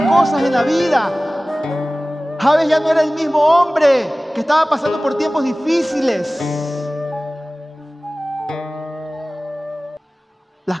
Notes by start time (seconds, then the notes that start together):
Already playing: D3 G3 G5
0.17 D4
0.38 G4 C5
0.58 G#4
0.80 D5
1.03 D5
1.47 D#5
1.63 D3
1.69 D5
2.53 C5
2.73 G#4
3.13 G#4
3.18 G4
4.81 C5
4.85 G#3
4.91 G#4
5.67 C5
6.38 D3 D#5
6.44 D5
8.03 G#5
8.12 G#5
8.17 G5
8.49 D#3
8.53 D#5
9.29 D5